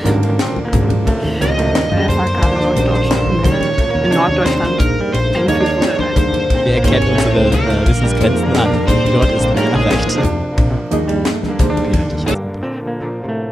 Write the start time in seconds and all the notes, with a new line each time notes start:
0.04 G#2 D#3 G#3 C#4 F#4 A#4, snare, hi-hat pedal, ride, high conga
0.23 ride
0.39 snare, ride
0.56 high conga
0.71 G#2 D#3 G#3 C#4 F#4 G#4, kick, hi-hat pedal, ride, low conga
0.90 ride, high conga
1.07 kick, ride
1.24 D#2
1.40 C#2 D#3 G#3 C#4 F#4 A#4 D#5, snare, hi-hat pedal, ride
1.59 ride
1.74 D#2, snare, ride
1.92 F#2 D#3 G#3 C#4 F#4 G#4, high conga
2.08 C5, hi-hat pedal, ride, low conga
2.27 C5, ride
2.43 D#2, kick, ride
2.61 snare
2.75 A#1 D#3 G#3 C#4 F#4 A#4, hi-hat pedal, ride, high conga
2.94 snare
3.11 snare, ride
3.26 high conga
3.43 D#3 G#3 C#4 F#4 A#4 C#5, kick, hi-hat pedal, ride, low conga
3.61 ride, high conga
3.78 kick, ride
3.95 D#2
4.11 D#3 G#3 C#4 F#4 C#5, muted fretless electric bass stroke, hi-hat pedal, ride
4.28 D#2
4.45 D#2 C5, snare, ride
4.63 D#3 G#3 C#4 F#4 A#4, muted fretless electric bass stroke, snare, high conga
4.78 A#1 F3 A#3 D#4 G#4 A#4 C5, kick, hi-hat pedal, ride, low conga
5.12 A#1 C5, ride
5.32 snare
5.47 D#2 F3 A#3 D#4 G#4 C#5 D#5, hi-hat pedal, ride
5.66 snare, ride
5.82 snare, ride
5.99 C5, high conga
6.15 D#2 F3 A#3 D#4 G#4 C5, kick, hi-hat pedal, ride
6.32 ride, high conga
6.50 kick, ride
6.67 A#1
6.83 G#1 F3 A#3 C#4 D#4 G#4 C#5, kick, hi-hat pedal, ride
7.02 ride, low conga
7.18 A#1, snare, ride
7.29 C4
7.34 C#2 F3 A#3 D#4 G#4 A#4 C5, high conga
7.52 A#3 A#4, hi-hat pedal, ride, high conga, low conga
7.70 ride
7.86 A#1, kick, ride
8.20 F2 F3 A#3 D#4 G#4 C5, snare, hi-hat pedal, ride, high conga
8.55 snare, ride
8.72 snare, high conga
8.87 A#2 F3 A#3 C4 D#4 G#4 C5, kick, hi-hat pedal, ride, low conga
9.05 ride, high conga
9.22 kick, ride
9.40 A#1
9.54 F3 A#3 D#4 G#4 A#4 C#5, muted fretless electric bass stroke, snare, hi-hat pedal, ride
9.74 A#1 G#3 G#4
9.91 A#1, snare, ride
10.06 F3 A#3 D#4 G#4 C5, high conga
10.23 F2, hi-hat pedal, ride, low conga
10.41 G#4 D#5
10.58 A#1, kick, ride
10.91 D#2 F3 A#3 D#4 G#4 D#5, hi-hat pedal, ride
11.09 ride
11.25 snare, ride
11.43 snare, high conga
11.59 D#2 F3 A#3 D#4 G#4 C5, kick, hi-hat pedal, ride, low conga
11.77 ride, high conga
11.93 D#2, kick, ride
12.12 D#2
12.27 C#2 F3 A#3 D#4 G#4 A#4 C#5, hi-hat pedal, ride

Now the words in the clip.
Feiertag gerade in Norddeutschland, in Norddeutschland eingeführt wurde als Wir erkennen unsere äh, Wissensgrenzen an. Dort ist eine erreicht. Wie halte ich jetzt im Bauch?